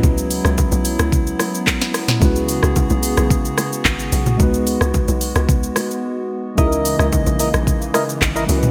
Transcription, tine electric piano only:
X:1
M:4/4
L:1/8
Q:1/4=110
K:C#dor
V:1 name="Tine electric piano"
[G,CEFB]6- [G,CEFB] z | [G,CEFB]8 | [G,B,DFB]8 | [G,CDEGA]6- [G,CDEGA] [G,CEFAB] |]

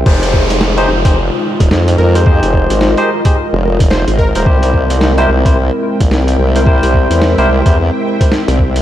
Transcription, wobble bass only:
X:1
M:4/4
L:1/16
Q:"Swing 16ths" 1/4=109
K:Fm
V:1 name="Wobble bass" clef=bass
F,,,6 F,,,3 z2 E,,, F,,2 F,,2- | F,, F,,,2 A,,,2 z4 F,,,4 A,,,2 E,,, | C,,6 C,,3 z2 B,,, C,,2 C,,2- | C,, C,,2 =E,,2 C,, C,, E,,2 z4 C,,3 |]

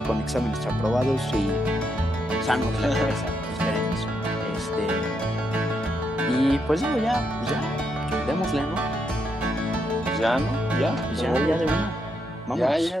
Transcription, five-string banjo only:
X:1
M:4/4
L:1/8
Q:1/4=186
K:A
V:1 name="Five-string banjo"
[A,D]2 A, F A F A, F, | A, E A, E A E A, E, | A, C E A, E A, A E | A, C A, C E A C A, |
A, C A, C E A C A, | A,2 A, F A F A, F, | A, D F A, F D A, F | A, E A, E A E A, E, |
A, C E A, E A, A E | [A,CEA] z6 z |]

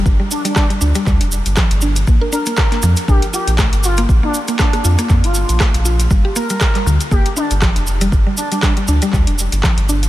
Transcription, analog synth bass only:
X:1
M:4/4
L:1/16
Q:"Swing 16ths" 1/4=119
K:Gm
V:1 name="Analog synth bass" clef=bass
G,,, z4 z D,, z D,, F,,,2 G,,, z G,,,3 | B,,, z4 z F,, z B,,, z2 B,,,2 G,,,3 | B,,, z4 z F,, z F,, G,,,2 B,,, z B,,,3 | G,,, z4 z D,, z G,,, z2 G,,,2 F,,,3 |
G,,, z4 z D,, z D,, F,,,2 G,,, z G,,,3 |]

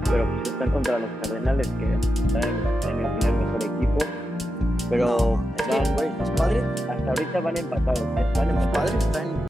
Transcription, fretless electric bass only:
X:1
M:4/4
L:1/16
Q:"Swing 16ths" 1/4=76
K:Fdor
V:1 name="Fretless electric bass" clef=bass
F,,,2 z G,,, z3 A,,, B,,,2 z C,, B,,, z _G,,,2 | G,,,2 z A,,, z3 B,,,3 C,,2 z D,, z =B,,, | C,,2 z D,, z3 E,,3 F,,2 _G,,, =A,,, z _F,,, |]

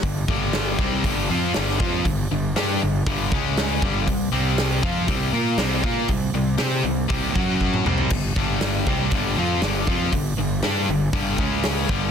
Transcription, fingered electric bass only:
X:1
M:4/4
L:1/8
Q:1/4=119
K:C
V:1 name="Fingered electric bass" clef=bass
G,,, G,,,2 C,, G,,, F,, G,,, F,, | G,,, G,,, G,, G,,, G,,, ^C,,2 G,,, | C,, C,,2 F,, C,, _B,, C,, B,, | C,, C,, C, C,, C,, ^F,,2 C,, |
G,,, G,,,2 C,, G,,, F,, G,,, F,, | G,,, G,,, G,, G,,, G,,, ^C,,2 G,,, |]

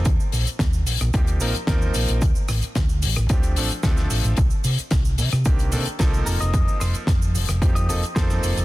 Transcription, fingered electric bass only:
X:1
M:4/4
L:1/16
Q:1/4=111
K:Cdor
V:1 name="Fingered electric bass" clef=bass
E,, z B,,, z E,,2 B,,, B,,, z2 B,,, z E,,2 B,,, B,,, | z2 A,,, z D,,2 A,,, A,,, D,,2 A,,, z D,,2 A,,, A,,, | z2 C, z C,,2 C, C, C,,2 C, z C,,2 F,,, F,,, | F,, z F,,, z F,,2 F,,, F,,, F,,2 F,,, z F,,2 F,,, F,,, |]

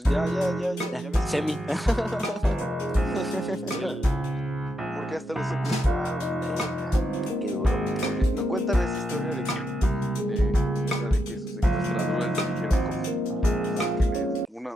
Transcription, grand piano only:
X:1
M:4/4
L:1/16
Q:"Swing 16ths" 1/4=83
K:Fm
V:1 name="Grand piano" clef=bass
F,,,3 z3 A,,,4 F,,,2 z G,,, F,,,2 | B,,,3 z3 D,,4 B,,,2 z C,, C,,2 | F,,,6 G,,,2 z A,,, A,,,3 z3 | B,,,6 C,,2 z D,, D,,3 z3 |
_G,,,6 A,,,2 z B,,, B,,,3 z3 |]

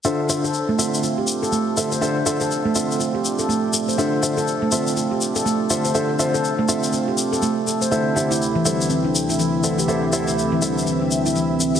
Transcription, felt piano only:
X:1
M:4/4
L:1/16
Q:"Swing 16ths" 1/4=122
K:Dm
V:1 name="Felt piano"
[D,FAce]2 [D,FAce] z3 [D,FAce]2 z6 [D,FAce] z | [D,FAce] z [D,FAce] z3 [D,FAce]2 z8 | [D,FAce]2 [D,FAce] z3 [D,FAce]2 z6 [D,FAce] z | [D,FAce] z [D,FAce] z3 [D,FAce]2 z8 |
[D,EAce]2 [D,EAce] z3 [D,EAce]2 z6 [D,EAce] z | [D,EAce] z [D,EAce] z3 [D,EAce]2 z8 |]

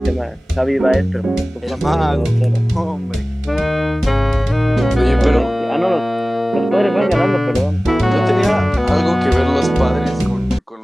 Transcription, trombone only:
X:1
M:4/4
L:1/16
Q:"Swing" 1/4=136
K:Ebphr
V:1 name="Trombone" clef=bass
z16 | z12 z2 E,2- | E,4 D,3- D,/2 D,/2 E,2 D,2 C,4 | B,,12 C,2 D,2 |
[K:Bphr] D,4 z2 E,2 F,4 D,2 B,,2- | B,,12- B,,2 z2 |]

